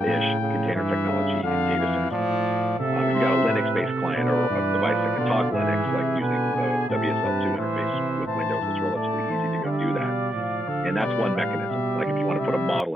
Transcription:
0.00 0.73 G5 medium
0.06 0.74 A2 medium
0.06 0.40 C#3 medium
0.40 0.74 C#3 medium
0.75 1.42 G2 medium
0.75 1.11 E3 medium
0.75 1.42 E5 medium
1.09 1.42 C#3 medium
1.43 2.10 F2 medium
1.43 1.77 D3 medium
1.43 2.10 F5 medium
1.78 2.11 E3 medium
2.11 2.79 A2 medium
2.11 2.79 F3 medium
2.11 2.78 D5 medium
2.79 3.47 C3 medium
2.79 3.87 C3 medium
2.79 3.12 A4 medium
2.79 3.86 E5 medium
3.15 3.48 C5 medium
3.48 3.81 A2 medium
3.48 3.82 B4 medium
3.82 4.15 C3 medium
3.82 4.15 A4 medium
4.16 4.49 B2 medium
4.16 4.47 D3 medium
4.16 5.20 B4 loud
4.16 4.80 D5 medium
4.49 4.85 G2 medium
4.49 4.83 E3 medium
4.84 5.17 A2 medium
4.84 5.17 F3 medium
4.84 5.51 D5 medium
5.18 5.51 B2 medium
5.18 5.51 D3 medium
5.18 5.52 F4 medium
5.52 5.85 G#2 medium
5.52 6.19 E3 medium
5.52 5.86 G#4 medium
5.52 6.19 E5 medium
5.86 6.22 C3 medium
5.86 6.20 G#4 medium
6.21 6.54 B2 medium
6.21 6.88 D3 medium
6.21 6.54 B4 medium
6.21 6.88 G#5 medium
6.55 6.88 B2 medium
6.55 6.89 G#4 medium
6.88 7.23 A2 medium
6.88 7.56 C3 medium
6.88 7.26 A4 medium
6.88 7.57 A5 medium
7.23 7.57 G2 medium
7.23 7.58 B4 medium
7.58 7.92 A2 medium
7.58 8.25 E3 medium
7.58 8.26 C5 medium
7.58 8.25 E5 medium
7.92 8.26 C3 medium
8.27 8.59 A2 medium
8.27 8.92 E3 medium
8.27 8.59 C5 medium
8.27 8.92 A5 medium
8.61 8.94 G2 medium
8.61 8.95 E5 medium
8.94 9.29 A2 medium
8.94 9.63 A3 medium
8.94 9.29 D5 medium
8.94 9.63 A5 medium
9.29 9.64 E3 medium
9.29 9.67 C5 medium
9.64 10.01 D3 medium
9.64 10.32 G3 medium
9.64 10.70 D5 medium
9.64 9.73 F5 medium
9.72 9.79 E5 medium
9.78 10.32 F5 medium
9.99 10.35 B2 medium
10.33 10.67 A2 medium
10.33 11.04 F3 medium
10.33 11.00 F5 medium
10.67 11.03 D3 medium
10.67 11.02 A4 medium
11.01 11.36 B2 medium
11.01 12.80 G3 medium
11.01 11.54 B4 medium
11.01 11.37 D5 medium
11.36 11.70 A2 medium
11.36 11.72 F5 medium
11.70 12.04 B2 medium
11.70 12.38 G4 medium
11.70 12.04 E5 medium
12.04 12.39 D3 medium
12.04 12.41 D5 medium
12.39 12.73 C3 medium
12.39 12.80 E4 medium
12.39 12.80 E5 medium
12.74 12.80 B2 medium

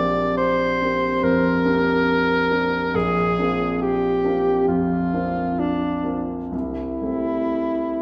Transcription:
0.00 2.94 A#1 medium
0.00 0.76 A#3 soft
0.00 0.76 C4 soft
0.00 0.76 D4 soft
0.00 0.77 G4 soft
0.00 0.34 D5 medium
0.37 1.25 C5 medium
0.81 1.20 A#3 soft
0.81 1.20 C4 soft
0.81 1.20 D4 soft
0.81 1.21 G4 soft
1.22 1.64 F2 soft
1.22 2.97 A#4 medium
1.65 2.46 A#3 soft
1.65 2.47 C4 soft
1.65 2.46 D4 soft
1.65 2.47 G4 soft
2.50 2.90 A#3 soft
2.50 2.90 C4 soft
2.50 2.90 D4 soft
2.50 2.90 G4 soft
2.94 3.36 A#1 medium
2.94 3.81 G#4 medium
3.38 4.20 A#3 soft
3.38 4.20 C4 soft
3.38 4.21 D4 soft
3.38 4.21 F4 soft
3.82 4.66 G4 medium
4.24 4.64 A#3 soft
4.24 4.64 C4 soft
4.24 4.64 D4 soft
4.24 4.64 F4 soft
4.67 5.11 F2 soft
4.67 5.61 F4 medium
5.13 6.01 A#3 soft
5.13 6.01 C4 soft
5.13 6.01 D4 soft
5.13 6.01 F4 soft
5.59 6.22 D4 medium
6.03 6.48 A#3 soft
6.03 6.48 C4 soft
6.03 6.49 D4 soft
6.03 6.49 F4 soft
6.52 7.01 C2 soft
6.52 8.02 E4 medium
7.01 7.97 G3 soft
7.01 7.97 A3 soft
7.01 7.97 C4 soft
7.01 7.98 E4 soft

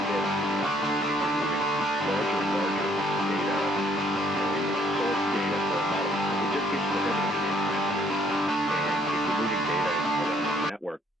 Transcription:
0.04 0.23 G2 medium
0.04 0.23 D3 medium
0.04 0.24 G3 medium
0.24 0.42 G2 medium
0.24 0.43 D3 medium
0.24 0.43 G3 medium
0.44 0.62 G2 medium
0.44 0.62 D3 medium
0.44 0.62 G3 medium
0.63 0.82 D3 loud
0.63 0.82 A3 loud
0.63 0.83 D4 loud
0.83 1.01 D3 medium
0.83 1.01 A3 medium
0.83 1.02 D4 medium
1.02 1.20 D3 medium
1.02 1.21 A3 medium
1.02 1.22 D4 medium
1.21 1.40 D3 medium
1.21 1.40 A3 medium
1.21 1.41 D4 medium
1.41 1.59 D3 loud
1.41 1.60 A3 loud
1.41 1.61 D4 loud
1.60 1.79 D3 medium
1.60 1.80 A3 medium
1.60 1.81 D4 loud
1.80 1.99 D3 medium
1.80 1.99 A3 medium
1.80 5.32 D4 medium
2.00 2.20 G2 medium
2.00 2.19 D3 loud
2.00 2.20 G3 loud
2.20 2.39 G2 medium
2.20 2.39 D3 loud
2.20 2.40 G3 loud
2.40 2.59 G2 medium
2.40 2.58 D3 medium
2.40 2.60 G3 loud
2.60 2.78 G2 medium
2.60 2.78 D3 medium
2.60 2.79 G3 medium
2.79 2.97 G2 medium
2.79 2.97 D3 medium
2.79 2.99 G3 medium
2.98 3.18 G2 medium
2.98 3.18 D3 loud
2.98 3.19 G3 loud
3.18 3.37 G2 medium
3.18 3.37 D3 loud
3.18 3.38 G3 loud
3.38 3.57 G2 medium
3.38 3.56 D3 medium
3.38 3.57 G3 loud
3.57 3.75 G2 medium
3.57 3.76 D3 medium
3.57 3.76 G3 medium
3.76 3.96 G2 medium
3.76 3.96 D3 medium
3.76 3.97 G3 loud
3.97 4.14 G2 medium
3.97 4.15 D3 medium
3.97 4.15 G3 medium
4.15 4.34 G2 medium
4.15 4.34 D3 medium
4.15 4.34 G3 loud
4.35 4.53 G2 medium
4.35 4.53 D3 medium
4.35 4.54 G3 medium
4.54 4.73 G2 loud
4.54 4.73 D3 loud
4.54 4.73 G3 loud
4.74 4.92 G2 medium
4.74 4.93 D3 medium
4.74 4.93 G3 medium
4.93 5.12 G2 medium
4.93 5.13 D3 medium
4.93 5.13 G3 loud
5.14 5.31 G2 medium
5.14 5.32 D3 medium
5.14 5.32 G3 medium
5.33 5.52 G2 loud
5.33 5.52 D3 loud
5.33 5.53 G3 loud
5.52 5.71 G2 medium
5.52 5.71 D3 medium
5.52 5.72 G3 loud
5.71 5.91 G2 medium
5.71 5.91 D3 loud
5.71 5.92 G3 loud
5.92 6.10 G2 medium
5.92 6.11 D3 medium
5.92 6.11 G3 medium
6.11 6.30 G2 loud
6.11 6.30 D3 loud
6.11 6.31 G3 loud
6.31 6.49 G2 medium
6.31 6.50 D3 medium
6.31 6.50 G3 loud
6.51 6.70 G2 loud
6.51 6.70 D3 loud
6.51 6.71 G3 loud
6.71 6.89 G2 medium
6.71 6.90 D3 medium
6.71 6.90 G3 medium
6.90 7.09 G2 loud
6.90 7.09 D3 loud
6.90 7.10 G3 loud
7.10 7.28 G2 medium
7.10 7.29 D3 loud
7.10 7.29 G3 loud
7.29 7.49 G2 medium
7.29 7.49 D3 medium
7.29 7.49 G3 loud
7.50 7.68 G2 medium
7.50 7.68 D3 loud
7.50 7.69 G3 medium
7.69 7.88 G2 loud
7.69 7.88 D3 loud
7.69 7.89 G3 loud
7.89 8.08 G2 medium
7.89 8.09 D3 medium
7.89 8.09 G3 loud
8.09 8.28 G2 loud
8.09 8.29 D3 loud
8.09 8.29 G3 loud
8.29 8.47 G2 medium
8.29 8.47 D3 medium
8.29 8.47 G3 medium
8.48 8.67 D3 loud
8.48 8.67 A3 loud
8.48 8.68 D4 loud
8.68 8.87 D3 loud
8.68 8.87 A3 medium
8.68 8.87 D4 loud
8.87 9.06 D3 loud
8.87 9.07 A3 medium
8.87 9.06 D4 loud
9.06 9.25 D3 medium
9.06 9.25 A3 medium
9.06 9.25 D4 loud
9.26 9.44 D3 loud
9.26 9.45 A3 loud
9.26 9.45 D4 loud
9.45 9.64 D3 medium
9.45 9.64 A3 medium
9.45 9.64 D4 loud
9.65 9.83 D3 medium
9.65 9.83 A3 loud
9.65 9.84 D4 loud
9.84 10.03 D3 medium
9.84 10.03 A3 medium
9.84 10.04 D4 loud
10.04 10.23 D3 loud
10.04 10.23 A3 loud
10.04 10.24 D4 loud
10.24 10.42 D3 loud
10.24 10.43 A3 loud
10.24 10.43 D4 loud
10.43 10.62 D3 medium
10.43 10.62 A3 loud
10.43 10.62 D4 loud
10.63 10.70 D3 medium
10.63 10.70 A3 medium
10.63 10.70 D4 medium

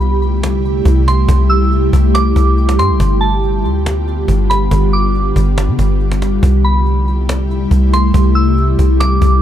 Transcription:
0.00 0.82 C2 loud
0.00 2.97 C3 medium
0.00 2.97 G3 medium
0.00 2.97 A3 medium
0.00 2.97 E4 medium
0.00 6.39 G4 medium
0.22 cajon slap soft
0.43 cajon slap loud
0.65 cajon slap soft
0.85 1.27 C2 loud
0.85 cajon bass loud
1.08 1.28 C6 medium
1.08 cajon slap medium
1.29 1.90 C2 loud
1.29 cajon bass loud
1.50 1.70 E6 medium
1.50 cajon slap soft
1.71 cajon slap soft
1.93 2.34 C2 loud
1.93 cajon bass loud
2.15 2.75 D6 loud
2.15 cajon slap loud
2.36 2.80 C2 loud
2.36 cajon bass loud
2.57 cajon slap soft
2.69 cajon slap loud
2.79 2.91 G2 loud
2.79 2.99 C6 medium
2.79 cajon slap loud
2.89 2.99 C2 loud
3.00 3.66 G1 loud
3.00 6.39 D3 medium
3.00 9.42 G3 medium
3.00 6.39 B3 medium
3.00 6.39 F4 medium
3.00 cajon bass loud
3.21 3.41 A5 medium
3.21 cajon slap soft
3.43 cajon slap soft
3.64 4.25 D2 loud
3.64 cajon slap soft
3.86 cajon slap loud
4.07 cajon slap soft
4.28 4.70 G1 loud
4.28 cajon bass loud
4.50 4.70 B5 medium
4.50 cajon slap medium
4.71 5.33 G1 loud
4.71 cajon bass loud
4.93 5.13 D6 medium
4.93 cajon slap soft
5.14 cajon slap soft
5.36 5.69 G1 loud
5.36 cajon bass loud
5.58 cajon slap loud
5.68 5.78 D3 loud
5.79 6.40 G1 loud
5.79 cajon bass loud
6.00 cajon slap soft
6.11 cajon slap loud
6.22 cajon slap medium
6.43 7.67 C2 loud
6.43 9.42 C3 medium
6.43 9.42 A3 medium
6.43 9.42 E4 medium
6.43 9.42 G4 loud
6.43 cajon bass loud
6.64 6.85 B5 medium
6.64 cajon slap soft
6.86 cajon slap soft
7.07 cajon slap soft
7.29 cajon slap loud
7.50 cajon slap soft
7.71 8.12 C2 loud
7.71 cajon bass medium
7.93 8.14 C6 medium
7.93 cajon slap loud
8.14 8.76 C2 loud
8.14 cajon bass loud
8.35 8.56 E6 medium
8.35 cajon slap soft
8.57 cajon slap soft
8.79 9.20 C2 loud
8.79 cajon bass loud
9.00 9.42 D6 medium
9.00 cajon slap loud
9.22 9.42 C2 loud
9.22 cajon bass loud

